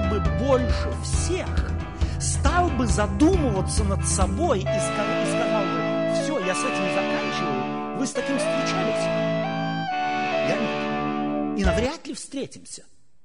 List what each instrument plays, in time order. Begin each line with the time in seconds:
Already playing: fingered electric bass C2, overdriven electric guitar C3 C4, analog synth lead E5
0.03 overdriven electric guitar A2 E3 A3 C4 E4, floor tom
0.24 fingered electric bass A1, overdriven electric guitar A2 A3, analog synth lead D5, kick, floor tom, mid tom
0.47 fingered electric bass A1, overdriven electric guitar A2
0.58 floor tom
0.69 fingered electric bass B1, overdriven electric guitar A2 B2 E3 A3 B3 C4, kick, floor tom
0.73 overdriven electric guitar E4
0.81 floor tom
0.91 muted overdriven electric guitar stroke, muted fingered electric bass stroke, mid tom
1.13 fingered electric bass E1, overdriven electric guitar E2 E3 G3 B3 E4, kick, floor tom
1.34 muted overdriven electric guitar stroke, muted fingered electric bass stroke
1.46 floor tom
1.57 fingered electric bass G1, overdriven electric guitar G2 G3, kick
1.68 floor tom
1.78 overdriven electric guitar E3 G3 B3 E4, floor tom
2.00 fingered electric bass E1, overdriven electric guitar E2 E3, kick, floor tom, mid tom
2.23 fingered electric bass E1, overdriven electric guitar E2
2.34 floor tom
2.44 fingered electric bass C2, overdriven electric guitar C3 E3 G3 B3 C4 E4, kick, floor tom
2.56 floor tom
2.67 fingered electric bass C2, overdriven electric guitar C3 E3 G3 C4 E4, mid tom
2.88 fingered electric bass C2, overdriven electric guitar C3 C4, kick, floor tom
3.00 floor tom
3.22 floor tom, mid tom
3.33 fingered electric bass D2, overdriven electric guitar D3 E3 G3 C4 D4, kick, floor tom
3.37 overdriven electric guitar E4
3.56 floor tom
3.77 fingered electric bass E2, overdriven electric guitar E3 E4, kick, floor tom, mid tom
3.99 overdriven electric guitar E3 G3 C4 E4
4.11 floor tom
4.21 fingered electric bass G2, overdriven electric guitar G3 G4, kick, floor tom
4.44 mid tom
4.65 overdriven electric guitar A2 E3 A3 C#4 E4 A4, analog synth lead E5
5.25 analog synth lead D5
5.32 analog synth lead E5
6.20 analog synth lead C#5
6.40 overdriven electric guitar D3 A3 D4 F#4 A4, analog synth lead D5
6.85 analog synth lead D5
7.09 analog synth lead D5
8.15 overdriven electric guitar A2 E3 A3 C#4 E4 A4, analog synth lead C#5
8.37 analog synth lead E5
9.01 analog synth lead E5
9.44 analog synth lead G5
9.87 overdriven electric guitar D3 A3 D4, analog synth lead F#5
9.91 overdriven electric guitar A3 D4 F#4 A4
10.32 analog synth lead E5
10.54 analog synth lead D5
11.64 fingered electric bass A1, overdriven electric guitar A2 E3 A3 C#4 E4, analog synth lead E5, kick, floor tom
11.68 overdriven electric guitar A4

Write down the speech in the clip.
бы больше всех– стал бы задумываться над собой и сказал, и сказал бы, все, я с этим заканчиваю, вы с таким встречались? Я нет. И навряд ли встретимся.